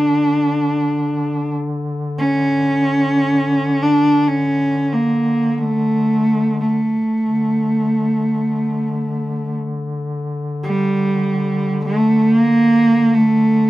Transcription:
Already playing: D3 D4
2.19 C#4
3.83 D4
4.28 C#4
4.93 A#3
5.58 A3
6.61 A3
7.22 D3
10.64 G3
11.85 A3
12.22 A3
12.34 A#3
13.14 A3

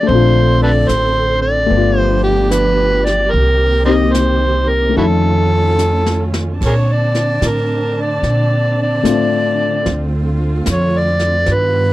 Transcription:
Already playing: F#4 D5
0.03 D3 A3 C4 A4
0.07 A#1 C4 D4 C5, brush sweep
0.14 F4
0.63 A4 B4 D5
0.89 A1 C5, snare, hi-hat pedal
1.42 D5
1.66 G1 A3 B3 D4
1.70 F3 D4 G4, brush sweep
1.77 F4
1.98 C5
2.24 G4
2.51 B4, snare, hi-hat pedal
3.05 D5, snare
3.32 C2 D#3 A#3 C4 A#4, brush sweep
3.85 A#3 C4 D#4 G4 A#4 C5 D#5
4.13 C5, snare, hi-hat pedal
4.69 A#4
4.89 A3
4.94 F2 A3 C#4 D#4 E4 F4 F#4 A4, brush sweep
5.01 A4
5.79 snare, hi-hat pedal
6.06 snare
6.34 snare
6.59 A#2 D3 C4 D4 A5, brush sweep, kick, snare, ride
6.66 G#4 A#4 C#5
6.93 D5
7.15 snare
7.41 A2, snare, hi-hat pedal
7.48 A#4
8.01 D5
8.22 A#2, brush sweep, snare
8.83 D5
9.03 A2 A3 C4 D4 F4, snare, hi-hat pedal
9.86 D2 A3 F4, brush sweep, snare
10.66 F2, snare, hi-hat pedal
10.71 C#5
10.98 D5
11.19 snare
11.46 G2 D#3 G3 B3 F4, brush sweep, snare
11.54 B4

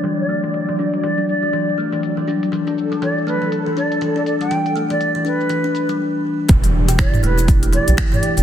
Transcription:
Already playing: F#3 G3 D5
0.04 E3, closed hi-hat, shaker
0.20 D5, shaker
0.29 A3, closed hi-hat, shaker
0.44 E3, closed hi-hat, shaker
0.54 closed hi-hat, shaker
0.69 E3, closed hi-hat, shaker
0.79 D4, shaker
0.94 closed hi-hat, shaker
1.03 E3 D5, closed hi-hat, shaker
1.18 D4, shaker
1.28 D5, shaker
1.43 G3, shaker
1.53 E3, closed hi-hat, shaker
1.69 shaker
1.78 A3, shaker
1.93 E3, closed hi-hat, shaker
2.03 closed hi-hat, shaker
2.17 E3, shaker
2.28 D4, closed hi-hat, shaker
2.43 closed hi-hat, shaker
2.52 E3 A4, closed hi-hat, shaker
2.67 D4, closed hi-hat, shaker
2.78 shaker
2.92 G3, closed hi-hat, shaker
3.02 E3 D5, closed hi-hat, shaker
3.18 shaker
3.27 A3 B4, shaker
3.42 E3, shaker
3.52 closed hi-hat, shaker
3.66 E3, shaker
3.77 D4 D5, shaker
3.92 closed hi-hat, shaker
4.01 E3, closed hi-hat, shaker
4.16 D4 D5, shaker
4.26 D5, closed hi-hat, shaker
4.40 G3 G5, closed hi-hat, shaker
4.51 E3, closed hi-hat, shaker
4.66 closed hi-hat, shaker
4.76 A3, shaker
4.90 E3 D5, closed hi-hat, shaker
5.01 closed hi-hat, shaker
5.15 E3, shaker
5.25 D4 B4, shaker
5.40 shaker
5.49 E3, closed hi-hat, shaker
5.64 D4, shaker
5.75 closed hi-hat, shaker
5.89 G3, closed hi-hat, shaker
6.49 E1 E3 D4 G4, kick, closed hi-hat, impact, shaker
6.64 E3, closed hi-hat, shaker
6.88 B2, closed hi-hat, shaker
6.98 E4 D5, finger snap, kick, shaker
7.14 mid tom, shaker
7.23 E1 A3 B4, closed hi-hat
7.38 E4, shaker
7.48 kick, closed hi-hat, shaker
7.63 A3, closed hi-hat, shaker
7.73 E3 D5, closed hi-hat
7.88 B1, closed hi-hat, shaker
7.97 E3, finger snap, kick, closed hi-hat, shaker
8.12 E3 D5, mid tom, shaker
8.23 closed hi-hat
8.37 E1 B2, closed hi-hat, shaker

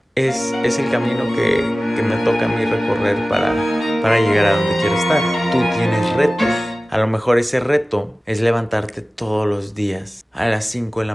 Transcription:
0.27 A#2 C#4 A#4 F5
0.53 F#5
0.79 G#5
1.05 A#5
1.29 C#4 A#4 C#6
1.55 A#5
1.80 D4 A#4 G#5
3.32 D#2 D#4 A#4 F#5
3.57 G#5
3.81 D#4 A#4 A#5
4.07 F4 C6
4.25 C6
4.32 E2 G4 C5 A#5
4.82 F2 F4 A#4 C#6
5.33 F4 A#4 A#5
5.60 G#5
5.85 D#4 C5 A5
6.38 A#2 F4 C#5 A#5

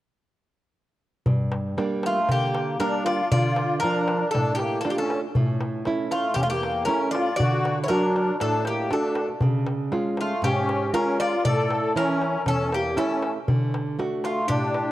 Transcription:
1.26 G2, darbuka dum
1.52 darbuka tek
1.77 G3 A#3 D4, darbuka tek
2.03 A3 F4, darbuka tek
2.29 D3 A#3 G4, darbuka tek, darbuka dum
2.55 darbuka tek
2.79 G3 A#3 D4 A#4, darbuka tek
3.04 F4 D5, darbuka tek
3.31 D3 F4 D5, darbuka dum
3.56 darbuka tek
3.80 F3 D4 A#4, darbuka tek
3.84 F4
4.08 darbuka tek
4.31 A2 D4 A4, darbuka tek, darbuka dum
4.55 G4
4.59 A#3, darbuka tek
4.81 D4 A4, darbuka tek
4.85 A3 D4 F4
4.90 A#3 G4
4.98 C#4 A4
5.10 darbuka tek
5.35 A2, darbuka dum
5.61 darbuka tek
5.85 A3 C#4 E4, darbuka tek
6.11 A3 F4, darbuka tek
6.34 E2 C#4 G4, darbuka tek, darbuka dum
6.43 A3 F4
6.50 A#3 G4
6.63 darbuka tek
6.85 A3 C#4 E4 A#4, darbuka tek
7.11 F4 D5, darbuka tek
7.36 D3 F#4 D5, darbuka dum
7.65 darbuka tek
7.78 darbuka tek
7.82 E4 C#5
7.88 F#3 D4 F#4 A#4, darbuka tek
8.16 darbuka tek
8.29 darbuka tek
8.39 A2 D4 A4, darbuka tek
8.65 A#3 G4, darbuka tek
8.90 A3 D4 F#4 A4, darbuka tek
9.15 darbuka tek
9.29 darbuka tek
9.41 C#3, darbuka dum
9.67 darbuka tek
9.92 G#3 C#4 F4, darbuka tek
10.17 A3 F4, darbuka tek
10.42 G#2 C#4 G4, darbuka tek, darbuka dum
10.69 darbuka tek
10.93 G#3 C#4 F4 A#4, darbuka tek
11.20 F4 D5, darbuka tek
11.45 A2 A4 D5, darbuka dum
11.71 darbuka tek
11.96 E3 C#4 E4 A#4, darbuka tek
12.21 darbuka tek
12.46 E2 C#4 A4, darbuka tek, darbuka dum
12.71 A#3 G4, darbuka tek
12.95 A3 C#4 E4 A4, darbuka tek
13.23 darbuka tek
13.48 D3, darbuka dum
13.74 darbuka tek
13.99 A3 D4 F#4, darbuka tek
14.22 A3 F4, darbuka tek
14.47 A2 D4 G4, darbuka tek, darbuka dum
14.74 darbuka tek

